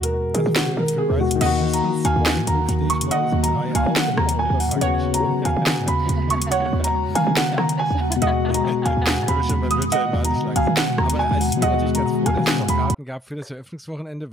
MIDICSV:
0, 0, Header, 1, 7, 480
1, 0, Start_track
1, 0, Key_signature, -6, "minor"
1, 0, Tempo, 425532
1, 1589, Time_signature, 4, 2, 24, 8
1, 14604, End_track
2, 0, Start_track
2, 0, Title_t, "Grand piano"
2, 0, Program_c, 0, 0
2, 38, Note_on_c, 0, 70, 84
2, 369, Note_off_c, 0, 70, 0
2, 384, Note_on_c, 0, 68, 81
2, 592, Note_off_c, 0, 68, 0
2, 627, Note_on_c, 0, 66, 79
2, 834, Note_off_c, 0, 66, 0
2, 876, Note_on_c, 0, 70, 77
2, 1080, Note_off_c, 0, 70, 0
2, 1107, Note_on_c, 0, 68, 90
2, 1315, Note_off_c, 0, 68, 0
2, 1356, Note_on_c, 0, 66, 78
2, 1559, Note_off_c, 0, 66, 0
2, 1596, Note_on_c, 0, 78, 101
2, 1938, Note_off_c, 0, 78, 0
2, 1959, Note_on_c, 0, 82, 85
2, 2290, Note_off_c, 0, 82, 0
2, 2315, Note_on_c, 0, 80, 83
2, 2764, Note_off_c, 0, 80, 0
2, 2788, Note_on_c, 0, 82, 84
2, 3240, Note_off_c, 0, 82, 0
2, 3270, Note_on_c, 0, 85, 74
2, 3476, Note_off_c, 0, 85, 0
2, 3509, Note_on_c, 0, 78, 106
2, 3855, Note_off_c, 0, 78, 0
2, 3869, Note_on_c, 0, 82, 88
2, 4205, Note_off_c, 0, 82, 0
2, 4233, Note_on_c, 0, 80, 82
2, 4438, Note_off_c, 0, 80, 0
2, 4474, Note_on_c, 0, 78, 84
2, 4678, Note_off_c, 0, 78, 0
2, 4706, Note_on_c, 0, 82, 79
2, 4914, Note_off_c, 0, 82, 0
2, 4952, Note_on_c, 0, 80, 89
2, 5157, Note_off_c, 0, 80, 0
2, 5186, Note_on_c, 0, 78, 71
2, 5394, Note_off_c, 0, 78, 0
2, 5433, Note_on_c, 0, 78, 95
2, 5776, Note_off_c, 0, 78, 0
2, 5798, Note_on_c, 0, 82, 90
2, 6129, Note_off_c, 0, 82, 0
2, 6150, Note_on_c, 0, 80, 86
2, 6601, Note_off_c, 0, 80, 0
2, 6632, Note_on_c, 0, 83, 80
2, 7082, Note_off_c, 0, 83, 0
2, 7113, Note_on_c, 0, 85, 75
2, 7318, Note_off_c, 0, 85, 0
2, 7343, Note_on_c, 0, 78, 114
2, 7691, Note_off_c, 0, 78, 0
2, 7715, Note_on_c, 0, 82, 92
2, 8048, Note_off_c, 0, 82, 0
2, 8067, Note_on_c, 0, 80, 85
2, 8274, Note_off_c, 0, 80, 0
2, 8308, Note_on_c, 0, 78, 85
2, 8515, Note_off_c, 0, 78, 0
2, 8555, Note_on_c, 0, 82, 79
2, 8759, Note_off_c, 0, 82, 0
2, 8789, Note_on_c, 0, 80, 94
2, 8996, Note_off_c, 0, 80, 0
2, 9029, Note_on_c, 0, 78, 70
2, 9236, Note_off_c, 0, 78, 0
2, 9270, Note_on_c, 0, 78, 100
2, 9615, Note_off_c, 0, 78, 0
2, 9636, Note_on_c, 0, 82, 78
2, 9968, Note_off_c, 0, 82, 0
2, 9985, Note_on_c, 0, 80, 82
2, 10439, Note_off_c, 0, 80, 0
2, 10471, Note_on_c, 0, 83, 79
2, 10922, Note_off_c, 0, 83, 0
2, 10949, Note_on_c, 0, 87, 79
2, 11155, Note_off_c, 0, 87, 0
2, 11189, Note_on_c, 0, 78, 110
2, 11535, Note_off_c, 0, 78, 0
2, 11560, Note_on_c, 0, 82, 82
2, 11890, Note_off_c, 0, 82, 0
2, 11919, Note_on_c, 0, 80, 77
2, 12121, Note_off_c, 0, 80, 0
2, 12151, Note_on_c, 0, 78, 88
2, 12357, Note_off_c, 0, 78, 0
2, 12384, Note_on_c, 0, 82, 77
2, 12592, Note_off_c, 0, 82, 0
2, 12625, Note_on_c, 0, 80, 99
2, 12833, Note_off_c, 0, 80, 0
2, 12865, Note_on_c, 0, 78, 75
2, 13073, Note_off_c, 0, 78, 0
2, 13108, Note_on_c, 0, 78, 106
2, 13454, Note_off_c, 0, 78, 0
2, 13480, Note_on_c, 0, 82, 84
2, 13810, Note_off_c, 0, 82, 0
2, 13827, Note_on_c, 0, 80, 80
2, 14280, Note_off_c, 0, 80, 0
2, 14317, Note_on_c, 0, 83, 84
2, 14604, Note_off_c, 0, 83, 0
2, 14604, End_track
3, 0, Start_track
3, 0, Title_t, "Synth pluck"
3, 0, Program_c, 1, 84
3, 1590, Note_on_c, 1, 75, 108
3, 2267, Note_off_c, 1, 75, 0
3, 2311, Note_on_c, 1, 77, 80
3, 2538, Note_off_c, 1, 77, 0
3, 2550, Note_on_c, 1, 78, 90
3, 3465, Note_off_c, 1, 78, 0
3, 3510, Note_on_c, 1, 75, 108
3, 4187, Note_off_c, 1, 75, 0
3, 4230, Note_on_c, 1, 77, 77
3, 4458, Note_off_c, 1, 77, 0
3, 4469, Note_on_c, 1, 78, 87
3, 5385, Note_off_c, 1, 78, 0
3, 5430, Note_on_c, 1, 73, 116
3, 6107, Note_off_c, 1, 73, 0
3, 6150, Note_on_c, 1, 77, 80
3, 6378, Note_off_c, 1, 77, 0
3, 6391, Note_on_c, 1, 78, 84
3, 7305, Note_off_c, 1, 78, 0
3, 7350, Note_on_c, 1, 73, 110
3, 8027, Note_off_c, 1, 73, 0
3, 8071, Note_on_c, 1, 77, 79
3, 8299, Note_off_c, 1, 77, 0
3, 8310, Note_on_c, 1, 78, 88
3, 9225, Note_off_c, 1, 78, 0
3, 9271, Note_on_c, 1, 75, 110
3, 9947, Note_off_c, 1, 75, 0
3, 9991, Note_on_c, 1, 77, 80
3, 10219, Note_off_c, 1, 77, 0
3, 10231, Note_on_c, 1, 78, 88
3, 11145, Note_off_c, 1, 78, 0
3, 11191, Note_on_c, 1, 75, 103
3, 11867, Note_off_c, 1, 75, 0
3, 11911, Note_on_c, 1, 77, 83
3, 12138, Note_off_c, 1, 77, 0
3, 12151, Note_on_c, 1, 78, 86
3, 13065, Note_off_c, 1, 78, 0
3, 13110, Note_on_c, 1, 75, 107
3, 13787, Note_off_c, 1, 75, 0
3, 13830, Note_on_c, 1, 77, 91
3, 14058, Note_off_c, 1, 77, 0
3, 14071, Note_on_c, 1, 78, 86
3, 14604, Note_off_c, 1, 78, 0
3, 14604, End_track
4, 0, Start_track
4, 0, Title_t, "Ambient pad"
4, 0, Program_c, 2, 92
4, 1591, Note_on_c, 2, 51, 81
4, 1591, Note_on_c, 2, 54, 77
4, 1591, Note_on_c, 2, 58, 76
4, 1591, Note_on_c, 2, 66, 90
4, 5392, Note_off_c, 2, 51, 0
4, 5392, Note_off_c, 2, 54, 0
4, 5392, Note_off_c, 2, 58, 0
4, 5392, Note_off_c, 2, 66, 0
4, 5430, Note_on_c, 2, 49, 84
4, 5430, Note_on_c, 2, 56, 77
4, 5430, Note_on_c, 2, 59, 75
4, 5430, Note_on_c, 2, 66, 92
4, 9232, Note_off_c, 2, 49, 0
4, 9271, Note_on_c, 2, 51, 82
4, 14604, Note_off_c, 2, 51, 0
4, 14604, Note_off_c, 2, 56, 0
4, 14604, Note_off_c, 2, 59, 0
4, 14604, Note_off_c, 2, 66, 0
4, 14604, End_track
5, 0, Start_track
5, 0, Title_t, "Tine electric piano"
5, 0, Program_c, 3, 4
5, 0, Control_c, 3, 64, 127
5, 0, Note_on_c, 3, 47, 69
5, 0, Note_on_c, 3, 56, 62
5, 0, Note_on_c, 3, 66, 70
5, 1275, Note_off_c, 3, 47, 0
5, 1305, Note_off_c, 3, 56, 0
5, 1322, Note_on_c, 3, 47, 51
5, 1335, Note_off_c, 3, 66, 0
5, 1352, Note_on_c, 3, 56, 49
5, 1382, Note_on_c, 3, 66, 57
5, 1526, Note_on_c, 3, 51, 73
5, 1576, Note_off_c, 3, 47, 0
5, 1586, Note_on_c, 3, 58, 57
5, 1591, Note_off_c, 3, 56, 0
5, 1605, Control_c, 3, 64, 0
5, 1606, Note_off_c, 3, 66, 0
5, 1647, Note_on_c, 3, 66, 75
5, 1827, Control_c, 3, 64, 127
5, 5353, Note_off_c, 3, 51, 0
5, 5371, Note_on_c, 3, 49, 71
5, 5383, Note_off_c, 3, 58, 0
5, 5413, Note_off_c, 3, 66, 0
5, 5431, Note_on_c, 3, 59, 61
5, 5445, Control_c, 3, 64, 0
5, 5491, Note_on_c, 3, 66, 74
5, 5626, Control_c, 3, 64, 127
5, 9195, Note_off_c, 3, 49, 0
5, 9210, Note_on_c, 3, 47, 67
5, 9225, Note_off_c, 3, 59, 0
5, 9255, Note_off_c, 3, 66, 0
5, 9271, Note_on_c, 3, 56, 64
5, 9287, Control_c, 3, 64, 0
5, 9331, Note_on_c, 3, 66, 76
5, 9472, Control_c, 3, 64, 127
5, 13035, Note_off_c, 3, 47, 0
5, 13051, Note_on_c, 3, 47, 69
5, 13065, Note_off_c, 3, 56, 0
5, 13095, Note_off_c, 3, 66, 0
5, 13111, Note_on_c, 3, 56, 65
5, 13171, Note_on_c, 3, 66, 74
5, 14604, Note_off_c, 3, 47, 0
5, 14604, Note_off_c, 3, 56, 0
5, 14604, Note_off_c, 3, 66, 0
5, 14604, End_track
6, 0, Start_track
6, 0, Title_t, "808-style bass"
6, 0, Program_c, 4, 38
6, 0, Note_on_c, 4, 39, 107
6, 278, Note_on_c, 4, 41, 100
6, 295, Note_off_c, 4, 39, 0
6, 385, Note_off_c, 4, 41, 0
6, 390, Note_on_c, 4, 51, 101
6, 512, Note_off_c, 4, 51, 0
6, 518, Note_on_c, 4, 51, 108
6, 856, Note_off_c, 4, 51, 0
6, 870, Note_on_c, 4, 51, 101
6, 1223, Note_off_c, 4, 51, 0
6, 1238, Note_on_c, 4, 39, 99
6, 1576, Note_off_c, 4, 39, 0
6, 1591, Note_on_c, 4, 39, 117
6, 2051, Note_off_c, 4, 39, 0
6, 2310, Note_on_c, 4, 39, 106
6, 2432, Note_off_c, 4, 39, 0
6, 2438, Note_on_c, 4, 39, 113
6, 2678, Note_on_c, 4, 46, 103
6, 2695, Note_off_c, 4, 39, 0
6, 2785, Note_off_c, 4, 46, 0
6, 2791, Note_on_c, 4, 39, 105
6, 3021, Note_off_c, 4, 39, 0
6, 3030, Note_on_c, 4, 39, 106
6, 3398, Note_on_c, 4, 42, 101
6, 3414, Note_off_c, 4, 39, 0
6, 3504, Note_off_c, 4, 42, 0
6, 3750, Note_on_c, 4, 39, 107
6, 3990, Note_on_c, 4, 51, 99
6, 4007, Note_off_c, 4, 39, 0
6, 4218, Note_off_c, 4, 51, 0
6, 4230, Note_on_c, 4, 37, 105
6, 4352, Note_off_c, 4, 37, 0
6, 4358, Note_on_c, 4, 51, 110
6, 4598, Note_on_c, 4, 46, 102
6, 4615, Note_off_c, 4, 51, 0
6, 4705, Note_off_c, 4, 46, 0
6, 4710, Note_on_c, 4, 39, 106
6, 5063, Note_off_c, 4, 39, 0
6, 5078, Note_on_c, 4, 39, 102
6, 5318, Note_on_c, 4, 54, 101
6, 5335, Note_off_c, 4, 39, 0
6, 5425, Note_off_c, 4, 54, 0
6, 5431, Note_on_c, 4, 39, 107
6, 5911, Note_on_c, 4, 51, 98
6, 5928, Note_off_c, 4, 39, 0
6, 6138, Note_off_c, 4, 51, 0
6, 6151, Note_on_c, 4, 39, 110
6, 6273, Note_off_c, 4, 39, 0
6, 6277, Note_on_c, 4, 51, 111
6, 6517, Note_on_c, 4, 42, 101
6, 6534, Note_off_c, 4, 51, 0
6, 6625, Note_off_c, 4, 42, 0
6, 6630, Note_on_c, 4, 39, 108
6, 6861, Note_off_c, 4, 39, 0
6, 6870, Note_on_c, 4, 39, 111
6, 7561, Note_off_c, 4, 39, 0
6, 7591, Note_on_c, 4, 39, 111
6, 7957, Note_on_c, 4, 41, 102
6, 7974, Note_off_c, 4, 39, 0
6, 8064, Note_off_c, 4, 41, 0
6, 8070, Note_on_c, 4, 51, 109
6, 8192, Note_off_c, 4, 51, 0
6, 8197, Note_on_c, 4, 51, 102
6, 8536, Note_off_c, 4, 51, 0
6, 8550, Note_on_c, 4, 51, 106
6, 8903, Note_off_c, 4, 51, 0
6, 8917, Note_on_c, 4, 39, 99
6, 9256, Note_off_c, 4, 39, 0
6, 9270, Note_on_c, 4, 39, 118
6, 9731, Note_off_c, 4, 39, 0
6, 9990, Note_on_c, 4, 39, 111
6, 10112, Note_off_c, 4, 39, 0
6, 10117, Note_on_c, 4, 39, 112
6, 10357, Note_on_c, 4, 46, 102
6, 10374, Note_off_c, 4, 39, 0
6, 10464, Note_off_c, 4, 46, 0
6, 10471, Note_on_c, 4, 39, 105
6, 10701, Note_off_c, 4, 39, 0
6, 10710, Note_on_c, 4, 39, 110
6, 11077, Note_on_c, 4, 42, 105
6, 11094, Note_off_c, 4, 39, 0
6, 11184, Note_off_c, 4, 42, 0
6, 11430, Note_on_c, 4, 39, 109
6, 11670, Note_on_c, 4, 51, 101
6, 11687, Note_off_c, 4, 39, 0
6, 11898, Note_off_c, 4, 51, 0
6, 11910, Note_on_c, 4, 37, 103
6, 12032, Note_off_c, 4, 37, 0
6, 12037, Note_on_c, 4, 51, 113
6, 12277, Note_on_c, 4, 46, 102
6, 12294, Note_off_c, 4, 51, 0
6, 12384, Note_off_c, 4, 46, 0
6, 12390, Note_on_c, 4, 39, 107
6, 12742, Note_off_c, 4, 39, 0
6, 12757, Note_on_c, 4, 39, 106
6, 12997, Note_on_c, 4, 54, 101
6, 13014, Note_off_c, 4, 39, 0
6, 13104, Note_off_c, 4, 54, 0
6, 13110, Note_on_c, 4, 39, 109
6, 13589, Note_on_c, 4, 51, 99
6, 13606, Note_off_c, 4, 39, 0
6, 13818, Note_off_c, 4, 51, 0
6, 13830, Note_on_c, 4, 39, 109
6, 13952, Note_off_c, 4, 39, 0
6, 13957, Note_on_c, 4, 51, 113
6, 14197, Note_on_c, 4, 42, 102
6, 14213, Note_off_c, 4, 51, 0
6, 14304, Note_off_c, 4, 42, 0
6, 14309, Note_on_c, 4, 39, 105
6, 14540, Note_off_c, 4, 39, 0
6, 14550, Note_on_c, 4, 39, 110
6, 14604, Note_off_c, 4, 39, 0
6, 14604, End_track
7, 0, Start_track
7, 0, Title_t, "Drums"
7, 37, Note_on_c, 9, 42, 85
7, 150, Note_off_c, 9, 42, 0
7, 390, Note_on_c, 9, 42, 69
7, 503, Note_off_c, 9, 42, 0
7, 630, Note_on_c, 9, 38, 125
7, 633, Note_on_c, 9, 42, 75
7, 743, Note_off_c, 9, 38, 0
7, 745, Note_off_c, 9, 42, 0
7, 996, Note_on_c, 9, 42, 82
7, 1109, Note_off_c, 9, 42, 0
7, 1477, Note_on_c, 9, 42, 85
7, 1590, Note_off_c, 9, 42, 0
7, 1590, Note_on_c, 9, 42, 86
7, 1590, Note_on_c, 9, 49, 105
7, 1703, Note_off_c, 9, 42, 0
7, 1703, Note_off_c, 9, 49, 0
7, 1957, Note_on_c, 9, 42, 89
7, 2070, Note_off_c, 9, 42, 0
7, 2310, Note_on_c, 9, 42, 73
7, 2423, Note_off_c, 9, 42, 0
7, 2550, Note_on_c, 9, 38, 127
7, 2662, Note_off_c, 9, 38, 0
7, 2790, Note_on_c, 9, 42, 83
7, 2902, Note_off_c, 9, 42, 0
7, 3030, Note_on_c, 9, 42, 63
7, 3143, Note_off_c, 9, 42, 0
7, 3269, Note_on_c, 9, 42, 68
7, 3382, Note_off_c, 9, 42, 0
7, 3397, Note_on_c, 9, 42, 90
7, 3509, Note_off_c, 9, 42, 0
7, 3510, Note_on_c, 9, 42, 87
7, 3622, Note_off_c, 9, 42, 0
7, 3877, Note_on_c, 9, 42, 90
7, 3990, Note_off_c, 9, 42, 0
7, 4230, Note_on_c, 9, 42, 72
7, 4342, Note_off_c, 9, 42, 0
7, 4469, Note_on_c, 9, 38, 124
7, 4472, Note_on_c, 9, 42, 77
7, 4582, Note_off_c, 9, 38, 0
7, 4585, Note_off_c, 9, 42, 0
7, 4709, Note_on_c, 9, 37, 98
7, 4822, Note_off_c, 9, 37, 0
7, 4836, Note_on_c, 9, 42, 87
7, 4949, Note_off_c, 9, 42, 0
7, 5189, Note_on_c, 9, 46, 47
7, 5302, Note_off_c, 9, 46, 0
7, 5316, Note_on_c, 9, 42, 88
7, 5429, Note_off_c, 9, 42, 0
7, 5430, Note_on_c, 9, 42, 89
7, 5542, Note_off_c, 9, 42, 0
7, 5797, Note_on_c, 9, 42, 91
7, 5910, Note_off_c, 9, 42, 0
7, 6150, Note_on_c, 9, 42, 73
7, 6262, Note_off_c, 9, 42, 0
7, 6390, Note_on_c, 9, 38, 126
7, 6502, Note_off_c, 9, 38, 0
7, 6629, Note_on_c, 9, 42, 84
7, 6742, Note_off_c, 9, 42, 0
7, 6870, Note_on_c, 9, 42, 60
7, 6983, Note_off_c, 9, 42, 0
7, 7109, Note_on_c, 9, 42, 67
7, 7222, Note_off_c, 9, 42, 0
7, 7237, Note_on_c, 9, 42, 88
7, 7350, Note_off_c, 9, 42, 0
7, 7350, Note_on_c, 9, 42, 87
7, 7463, Note_off_c, 9, 42, 0
7, 7717, Note_on_c, 9, 42, 89
7, 7830, Note_off_c, 9, 42, 0
7, 8070, Note_on_c, 9, 42, 72
7, 8183, Note_off_c, 9, 42, 0
7, 8310, Note_on_c, 9, 38, 126
7, 8312, Note_on_c, 9, 42, 76
7, 8423, Note_off_c, 9, 38, 0
7, 8425, Note_off_c, 9, 42, 0
7, 8550, Note_on_c, 9, 37, 96
7, 8662, Note_off_c, 9, 37, 0
7, 8676, Note_on_c, 9, 42, 82
7, 8789, Note_off_c, 9, 42, 0
7, 9157, Note_on_c, 9, 42, 88
7, 9269, Note_off_c, 9, 42, 0
7, 9270, Note_on_c, 9, 42, 84
7, 9383, Note_off_c, 9, 42, 0
7, 9637, Note_on_c, 9, 42, 90
7, 9750, Note_off_c, 9, 42, 0
7, 9990, Note_on_c, 9, 42, 69
7, 10102, Note_off_c, 9, 42, 0
7, 10229, Note_on_c, 9, 38, 123
7, 10342, Note_off_c, 9, 38, 0
7, 10469, Note_on_c, 9, 42, 84
7, 10582, Note_off_c, 9, 42, 0
7, 10710, Note_on_c, 9, 42, 64
7, 10823, Note_off_c, 9, 42, 0
7, 10949, Note_on_c, 9, 42, 69
7, 11062, Note_off_c, 9, 42, 0
7, 11076, Note_on_c, 9, 42, 88
7, 11189, Note_off_c, 9, 42, 0
7, 11190, Note_on_c, 9, 42, 85
7, 11302, Note_off_c, 9, 42, 0
7, 11557, Note_on_c, 9, 42, 86
7, 11670, Note_off_c, 9, 42, 0
7, 11909, Note_on_c, 9, 42, 69
7, 12022, Note_off_c, 9, 42, 0
7, 12149, Note_on_c, 9, 38, 125
7, 12152, Note_on_c, 9, 42, 76
7, 12262, Note_off_c, 9, 38, 0
7, 12265, Note_off_c, 9, 42, 0
7, 12389, Note_on_c, 9, 37, 94
7, 12502, Note_off_c, 9, 37, 0
7, 12516, Note_on_c, 9, 42, 86
7, 12629, Note_off_c, 9, 42, 0
7, 12869, Note_on_c, 9, 46, 48
7, 12982, Note_off_c, 9, 46, 0
7, 12996, Note_on_c, 9, 42, 90
7, 13109, Note_off_c, 9, 42, 0
7, 13109, Note_on_c, 9, 42, 87
7, 13222, Note_off_c, 9, 42, 0
7, 13477, Note_on_c, 9, 42, 88
7, 13590, Note_off_c, 9, 42, 0
7, 13829, Note_on_c, 9, 42, 71
7, 13942, Note_off_c, 9, 42, 0
7, 14069, Note_on_c, 9, 38, 127
7, 14182, Note_off_c, 9, 38, 0
7, 14309, Note_on_c, 9, 42, 86
7, 14422, Note_off_c, 9, 42, 0
7, 14550, Note_on_c, 9, 42, 61
7, 14604, Note_off_c, 9, 42, 0
7, 14604, End_track
0, 0, End_of_file